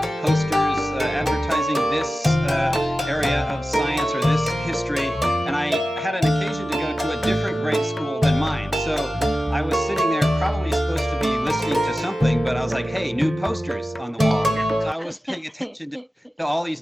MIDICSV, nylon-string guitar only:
0, 0, Header, 1, 2, 480
1, 0, Start_track
1, 0, Tempo, 497100
1, 266, Time_signature, 4, 2, 24, 8
1, 14407, End_track
2, 0, Start_track
2, 0, Title_t, "Nylon-string guitar"
2, 0, Program_c, 0, 24
2, 0, Note_on_c, 0, 62, 51
2, 0, Note_on_c, 0, 65, 47
2, 0, Note_on_c, 0, 69, 57
2, 167, Note_off_c, 0, 62, 0
2, 169, Note_off_c, 0, 65, 0
2, 170, Note_off_c, 0, 69, 0
2, 257, Note_on_c, 0, 55, 66
2, 725, Note_off_c, 0, 55, 0
2, 741, Note_on_c, 0, 62, 50
2, 745, Note_on_c, 0, 67, 44
2, 751, Note_on_c, 0, 70, 57
2, 1125, Note_off_c, 0, 62, 0
2, 1127, Note_off_c, 0, 67, 0
2, 1129, Note_off_c, 0, 70, 0
2, 1224, Note_on_c, 0, 50, 67
2, 1687, Note_off_c, 0, 50, 0
2, 1694, Note_on_c, 0, 62, 50
2, 1700, Note_on_c, 0, 67, 46
2, 1705, Note_on_c, 0, 70, 56
2, 2080, Note_off_c, 0, 62, 0
2, 2082, Note_off_c, 0, 67, 0
2, 2086, Note_off_c, 0, 70, 0
2, 2179, Note_on_c, 0, 53, 69
2, 2644, Note_off_c, 0, 53, 0
2, 2646, Note_on_c, 0, 63, 48
2, 2652, Note_on_c, 0, 65, 48
2, 2657, Note_on_c, 0, 69, 57
2, 3035, Note_off_c, 0, 63, 0
2, 3036, Note_off_c, 0, 65, 0
2, 3041, Note_off_c, 0, 69, 0
2, 3126, Note_on_c, 0, 48, 67
2, 3597, Note_off_c, 0, 48, 0
2, 3605, Note_on_c, 0, 63, 52
2, 3609, Note_on_c, 0, 65, 47
2, 3613, Note_on_c, 0, 69, 54
2, 3994, Note_off_c, 0, 63, 0
2, 3996, Note_off_c, 0, 65, 0
2, 3998, Note_off_c, 0, 69, 0
2, 4092, Note_on_c, 0, 58, 63
2, 4560, Note_off_c, 0, 58, 0
2, 4573, Note_on_c, 0, 65, 49
2, 4576, Note_on_c, 0, 70, 43
2, 4579, Note_on_c, 0, 74, 56
2, 4959, Note_off_c, 0, 65, 0
2, 4960, Note_off_c, 0, 70, 0
2, 4960, Note_off_c, 0, 74, 0
2, 5054, Note_on_c, 0, 53, 62
2, 5521, Note_off_c, 0, 53, 0
2, 5539, Note_on_c, 0, 65, 50
2, 5542, Note_on_c, 0, 70, 43
2, 5547, Note_on_c, 0, 74, 54
2, 5923, Note_off_c, 0, 65, 0
2, 5924, Note_off_c, 0, 70, 0
2, 5928, Note_off_c, 0, 74, 0
2, 6021, Note_on_c, 0, 50, 66
2, 6486, Note_off_c, 0, 50, 0
2, 6497, Note_on_c, 0, 62, 49
2, 6501, Note_on_c, 0, 65, 46
2, 6505, Note_on_c, 0, 69, 53
2, 6883, Note_off_c, 0, 62, 0
2, 6885, Note_off_c, 0, 65, 0
2, 6887, Note_off_c, 0, 69, 0
2, 6984, Note_on_c, 0, 57, 67
2, 7449, Note_off_c, 0, 57, 0
2, 7450, Note_on_c, 0, 62, 49
2, 7455, Note_on_c, 0, 65, 48
2, 7458, Note_on_c, 0, 69, 56
2, 7839, Note_off_c, 0, 62, 0
2, 7843, Note_off_c, 0, 65, 0
2, 7843, Note_off_c, 0, 69, 0
2, 7932, Note_on_c, 0, 55, 68
2, 8404, Note_off_c, 0, 55, 0
2, 8418, Note_on_c, 0, 65, 49
2, 8421, Note_on_c, 0, 67, 44
2, 8425, Note_on_c, 0, 70, 56
2, 8805, Note_off_c, 0, 67, 0
2, 8807, Note_off_c, 0, 65, 0
2, 8809, Note_off_c, 0, 70, 0
2, 8891, Note_on_c, 0, 50, 68
2, 9364, Note_off_c, 0, 50, 0
2, 9373, Note_on_c, 0, 65, 53
2, 9378, Note_on_c, 0, 67, 46
2, 9383, Note_on_c, 0, 70, 57
2, 9765, Note_off_c, 0, 65, 0
2, 9766, Note_off_c, 0, 67, 0
2, 9767, Note_off_c, 0, 70, 0
2, 9864, Note_on_c, 0, 50, 67
2, 10332, Note_off_c, 0, 50, 0
2, 10337, Note_on_c, 0, 62, 49
2, 10343, Note_on_c, 0, 65, 44
2, 10346, Note_on_c, 0, 69, 56
2, 10727, Note_off_c, 0, 62, 0
2, 10729, Note_off_c, 0, 65, 0
2, 10732, Note_off_c, 0, 69, 0
2, 10820, Note_on_c, 0, 57, 67
2, 11291, Note_off_c, 0, 57, 0
2, 11302, Note_on_c, 0, 62, 51
2, 11306, Note_on_c, 0, 65, 47
2, 11313, Note_on_c, 0, 69, 58
2, 11690, Note_off_c, 0, 62, 0
2, 11692, Note_off_c, 0, 65, 0
2, 11696, Note_off_c, 0, 69, 0
2, 11787, Note_on_c, 0, 58, 67
2, 12249, Note_off_c, 0, 58, 0
2, 12259, Note_on_c, 0, 58, 45
2, 12262, Note_on_c, 0, 65, 52
2, 12267, Note_on_c, 0, 74, 55
2, 12648, Note_off_c, 0, 65, 0
2, 12649, Note_off_c, 0, 58, 0
2, 12653, Note_off_c, 0, 74, 0
2, 12750, Note_on_c, 0, 53, 68
2, 13216, Note_on_c, 0, 65, 49
2, 13217, Note_off_c, 0, 53, 0
2, 13221, Note_on_c, 0, 70, 49
2, 13223, Note_on_c, 0, 74, 55
2, 13607, Note_off_c, 0, 65, 0
2, 13608, Note_off_c, 0, 70, 0
2, 13610, Note_off_c, 0, 74, 0
2, 13699, Note_on_c, 0, 57, 66
2, 14171, Note_off_c, 0, 57, 0
2, 14194, Note_on_c, 0, 64, 49
2, 14196, Note_on_c, 0, 69, 44
2, 14200, Note_on_c, 0, 73, 57
2, 14407, Note_off_c, 0, 64, 0
2, 14407, Note_off_c, 0, 69, 0
2, 14407, Note_off_c, 0, 73, 0
2, 14407, End_track
0, 0, End_of_file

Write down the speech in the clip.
posters uh, advertising this uh, area of science or this history. And I had an occasion to go to a different grade school than mine, so I was sitting there, probably supposed to be listening to something, but I was like, "Hey, new posters on the wall!" So I was paying attention to, to all these